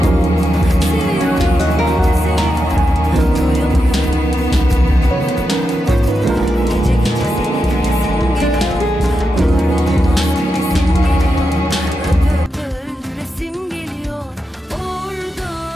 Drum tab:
HH |xxxxxxxxx--xxxxx|xxxxxxxxx--xxxxx|xxxxxxxxx--xxxox|xxxxxxxxx--xxxxx|
SD |----o--o----o---|----o--o----o---|----o-------o---|----o--o----o---|
BD |o--o---o--o---o-|o--o---ooo----o-|o--o---o--o---o-|o--o---ooo----o-|